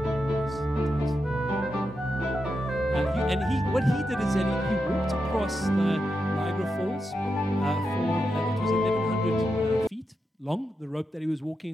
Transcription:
Already playing: double bass section C#2, cello section C#3, oboe A4
0.04 viola section A3, violin section E4
0.28 viola section A3, violin section E4
0.52 double bass section D2, cello section D3
0.76 viola section A3, violin section D4 F4
1.00 viola section A3, violin section D4 F4
1.24 double bass section B1, cello section B2, oboe B4
1.48 viola section G3, violin section D4 G4
1.62 oboe C5
1.73 viola section G3, violin section D4 G4, oboe D5
1.96 double bass section C2, cello section C3, oboe F#5
2.20 viola section E3, violin section E4 A4
2.35 oboe E5
2.44 viola section E3, violin section E4 A4, oboe D5
2.68 double bass section D2, cello section D3, oboe C5
2.92 viola section F#3, violin section D4 A4
3.05 oboe E5
3.16 viola section F#3, violin section D4 A4, oboe F#5
3.40 double bass section G1, cello section G2, oboe A5
3.65 viola section G3, violin section B3 G4
3.78 oboe G5
3.89 viola section G3, violin section B3 G4, oboe F#5
4.13 double bass section C2, cello section C3, viola section G3, violin section C4 E4, oboe G4
4.51 oboe B4
4.62 oboe C5
4.87 double bass section D2, cello section D3, viola section F#3, violin section C4 D4, oboe E5
5.12 oboe D5
5.37 oboe F#4
5.62 double bass section G1, cello section G2, viola section G3, violin section B3 D4, oboe G4
6.37 flute F#5
6.61 flute E5
6.87 flute F#5
7.11 double bass section G1, cello section G2, violin section G3 D4, viola section G3, flute G5
7.24 violin section B3
7.35 violin section G3, flute A5
7.48 violin section B3
7.60 violin section G3, flute B5
7.72 violin section B3
7.83 double bass section G#1, cello section G#2, violin section G#3 E4, viola section B3, flute G#5
7.96 violin section B3
8.08 violin section D4, flute A5
8.20 violin section B3
8.32 violin section G#3, flute B5
8.44 violin section B3
8.56 double bass section A1, cello section A2, violin section A3 A4, viola section A3, flute C6
8.68 violin section C4
8.80 violin section E4
8.93 violin section C4
9.05 violin section A3
9.18 violin section C4
9.29 double bass section E1, cello section E2, violin section E4
9.42 violin section C4
9.55 violin section A3
9.68 violin section C4
9.79 violin section E4

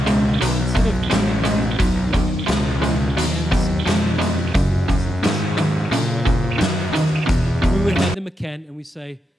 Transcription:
Already playing: fingered electric bass C#2
0.06 overdriven electric guitar B2 G#3, closed hi-hat
0.41 fingered electric bass B1, overdriven electric guitar B2 F#3, closed hi-hat
0.75 overdriven electric guitar B2 F#3, kick, closed hi-hat
1.10 fingered electric bass A1, overdriven electric guitar B2 G#3, snare, closed hi-hat
1.44 overdriven electric guitar B2 G#3, closed hi-hat
1.79 fingered electric bass B1, overdriven electric guitar B2 F#3, kick, closed hi-hat
2.13 overdriven electric guitar B2 F#3, kick, closed hi-hat
2.47 fingered electric bass C#2, overdriven electric guitar B2 G#3, snare, closed hi-hat
2.82 overdriven electric guitar B2 G#3, closed hi-hat
3.17 fingered electric bass D#2, overdriven electric guitar B2 F#3, closed hi-hat
3.51 overdriven electric guitar B2 F#3, kick, closed hi-hat
3.86 fingered electric bass F2, overdriven electric guitar B2 G#3, snare, closed hi-hat
4.18 overdriven electric guitar B2 G#3, closed hi-hat
4.54 overdriven electric guitar F#2 C#3, fingered electric bass F#2, kick, closed hi-hat
4.88 overdriven electric guitar F#2 C#3, kick, closed hi-hat
5.23 overdriven electric guitar F#2 D#3, fingered electric bass G#2, snare, closed hi-hat
5.57 overdriven electric guitar F#2 D#3, closed hi-hat
5.91 overdriven electric guitar F#2 C#3, fingered electric bass A#2, closed hi-hat
6.25 overdriven electric guitar F#2 C#3, kick, closed hi-hat
6.58 overdriven electric guitar F#2 D#3, fingered electric bass F#2, closed hi-hat
6.63 snare
6.93 overdriven electric guitar F#2 D#3, muted fingered electric bass stroke, closed hi-hat
7.27 overdriven electric guitar E2 B2, fingered electric bass E2, kick, closed hi-hat
7.62 overdriven electric guitar E2 B2, kick, closed hi-hat
7.96 overdriven electric guitar E2 C#3, fingered electric bass F#2, closed hi-hat
8.00 snare

